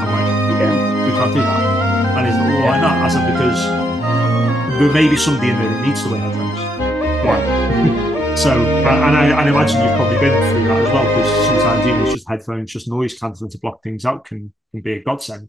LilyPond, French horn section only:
\new Staff \with { instrumentName = "French horn section" } { \time 6/8 \key aes \major \tempo 4. = 90 << { c'2. | c'2.~ | c'2. | des'8. c'8. bes4. |
c'2~ c'8 r8 | r2. | r2. | r2. |
r2. | } \\ { aes2. | bes2. | aes2. | f4. g4. |
aes2~ aes8 r8 | r2. | r2. | r2. |
r2. | } >> }